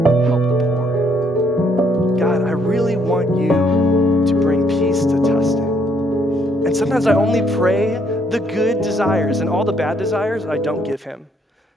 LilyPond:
<<
  \new Staff \with { instrumentName = "Felt piano" } { \time 4/4 \key e \mixolydian \tempo 4 = 68 << { d''4 r2. | cis''4 r2. | e''4 r2. | } \\ { r8 a'8 gis'8 a'8 d''8 a'8 gis'8 a'8 | r8 a'8 gis'8 a'8 cis''8 a'8 gis'8 a'8 | r8 b'8 a'8 b'8 e''8 b'8 a'8 b'8 | } >> }
  \new Staff \with { instrumentName = "Felt piano" } { \clef bass \time 4/4 \key e \mixolydian b,16 b8 r4 fis16 b16 fis8 r4 fis16 | fis,16 a8 r4 cis16 a16 cis8 r4 cis16 | gis,16 b8 r4 gis16 gis,16 b8 r4 gis16 | }
>>